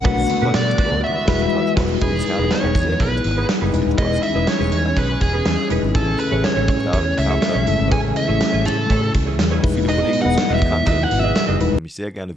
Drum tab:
CC |-----x-x|--------|--------|--------|
HH |xxxx----|xxxxxxxx|xxxxxxxx|xxxxxxxx|
TB |--x-----|--------|--------|--------|
SD |--o--o-o|--o---o-|--o---o-|--o---o-|
BD |o--o-o-o|o--oo---|o---oo--|o--oo---|

CC |--------|--------|
HH |xxxxxxxo|xxxxxxxx|
TB |--------|--------|
SD |--o---o-|--o---o-|
BD |o---oo-o|---oo---|